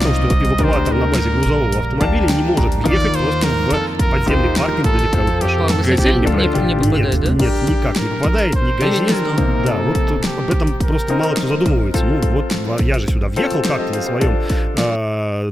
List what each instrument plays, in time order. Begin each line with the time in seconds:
Already playing: upright bass C2, grand piano C3 C4 D#4 F4 C5, tonewheel organ D#3 C4
0.01 snare, closed hi-hat
0.06 trumpet D#5
0.30 upright bass C2, kick, closed hi-hat
0.45 closed hi-hat
0.58 upright bass D2, grand piano D3 D4 G4 A#4, tonewheel organ G3 A#3, kick, closed hi-hat
0.64 trumpet C5
0.73 closed hi-hat
0.86 closed hi-hat
0.92 trumpet A#4
1.15 snare, closed hi-hat
1.43 upright bass A#1, closed hi-hat
1.72 closed hi-hat
2.01 upright bass D2, grand piano D4 G4 F5 A5, kick, closed hi-hat
2.29 grand piano G5, snare, closed hi-hat
2.57 upright bass D2, grand piano A#5, kick, closed hi-hat
2.72 closed hi-hat
2.84 upright bass D#2, grand piano D#3 D#4 F4 A#4, tonewheel organ D#3 F4, trumpet D5, kick, closed hi-hat
3.00 closed hi-hat
3.14 trumpet C5, closed hi-hat
3.42 trumpet A#4, snare, closed hi-hat
3.71 upright bass F2, trumpet A4, closed hi-hat
3.99 trumpet A#4, kick, closed hi-hat
4.26 upright bass D#2, grand piano D#4 F4 G4, trumpet C5, kick, closed hi-hat
4.56 trumpet A#4, snare, closed hi-hat
4.84 upright bass D#2, trumpet A4, kick, closed hi-hat
4.99 closed hi-hat
5.12 upright bass F2, tonewheel organ F3 C4 A4, grand piano C4 F4 A4, kick, closed hi-hat
5.27 closed hi-hat
5.41 trumpet G4, closed hi-hat
5.69 trumpet A4, snare, closed hi-hat
5.97 upright bass C2, trumpet G4, kick, closed hi-hat
6.25 upright bass D2, grand piano D3 D4 F4 A4, tonewheel organ D3 A3 F4, trumpet F4, closed hi-hat, high tom
6.53 upright bass A1, grand piano D4 F4 G4, closed hi-hat, mid tom
6.83 closed hi-hat, mid tom
6.98 mid tom
7.11 upright bass F1, closed hi-hat, floor tom
7.26 closed hi-hat, floor tom
7.39 grand piano G2 D4 G4 A#4, trumpet G4, kick, closed hi-hat, crash
7.67 kick, closed hi-hat
7.96 trumpet A#4, snare, closed hi-hat
8.23 kick, closed hi-hat
8.38 closed hi-hat
8.52 trumpet C5, kick, closed hi-hat
8.81 grand piano D4 G4 A4, closed hi-hat
8.96 closed hi-hat
9.09 trumpet A#4, snare, closed hi-hat
9.37 grand piano C3 A#3 C4 D#4, kick, closed hi-hat
9.66 trumpet A4, closed hi-hat
9.95 kick, closed hi-hat
10.24 trumpet G4, snare, closed hi-hat
10.51 kick, closed hi-hat
10.67 closed hi-hat
10.80 trumpet A#4, kick, closed hi-hat
11.08 grand piano C4 D#4 A#4, closed hi-hat
11.23 closed hi-hat
11.37 snare, closed hi-hat
11.66 kick, closed hi-hat
11.94 grand piano C4 F4 A4, kick, closed hi-hat
12.23 kick, closed hi-hat
12.51 snare, closed hi-hat
12.78 kick, closed hi-hat
12.94 closed hi-hat
13.08 kick, closed hi-hat
13.36 grand piano C4 F4 A4, closed hi-hat
13.50 closed hi-hat
13.65 grand piano G4 C5, snare, closed hi-hat
13.78 grand piano A4 D#5
13.93 grand piano C5 F5, closed hi-hat
14.06 grand piano G4 C5
14.20 grand piano D4 F4 A4, kick, closed hi-hat
14.49 kick, closed hi-hat
14.78 snare, closed hi-hat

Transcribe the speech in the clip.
том, что эвакуатор на базе грузового автомобиля не может въехать просто в подземный паркинг для легковых машин. По высоте «Газель» не не, пройдет. не попадает, нет, да? нет, никак не попадает, ни не газель. знала. Да, вот об этом просто мало кто задумывается. Ну, вот во- я же сюда въехал как-то на своем э,